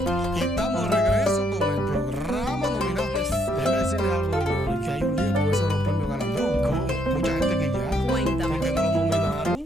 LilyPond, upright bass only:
\new Staff \with { instrumentName = "Upright bass" } { \clef bass \time 4/4 \key c \major \tempo 4 = 176 f,4. aes,4. g,4~ | g,4. d,4. c,4~ | c,4. g,4. f,4~ | f,4. a,4 a,8 g,4~ |
g,4. d,4. c,4~ | c,4. g,4 d,8 c,4~ | c,4. g,4. f,4 | }